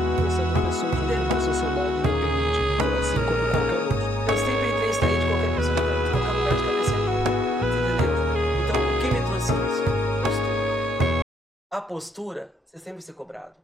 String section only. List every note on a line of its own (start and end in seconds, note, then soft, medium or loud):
0.00 2.01 B4 medium
0.00 2.01 F#5 medium
0.00 2.01 G#5 medium
0.00 2.01 E6 medium
2.04 4.99 C#5 medium
2.04 11.22 G#5 medium
2.04 4.99 A#5 medium
2.04 4.99 D#6 medium
5.00 7.95 B4 medium
5.00 7.96 F#5 medium
5.00 7.96 E6 medium
7.98 10.97 C#5 medium
7.98 10.97 A#5 medium
7.98 10.97 D#6 medium
11.00 11.22 B4 medium
11.00 11.22 F#5 medium
11.00 11.22 E6 medium